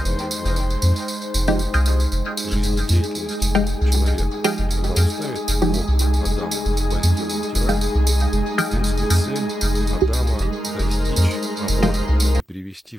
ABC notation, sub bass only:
X:1
M:4/4
L:1/16
Q:"Swing 16ths" 1/4=116
K:Fm
V:1 name="Sub bass" clef=bass
F,,, z2 F,,,2 z F,, z3 F,,,2 z C,,2 z | F,,, z2 F,,,2 z F,, z3 F,,,2 z C,,2 z | F,,, z2 F,,,2 z F,, z3 F,,,2 z C,,2 z | F,,, z2 F,,,2 z F,, z3 F,,,2 z C,,2 z |
F,,, z2 F,,,2 z F,, z3 F,,,2 z C,,2 z | F,,, z2 F,,,2 z F,, z3 F,,,2 z C,,2 z |]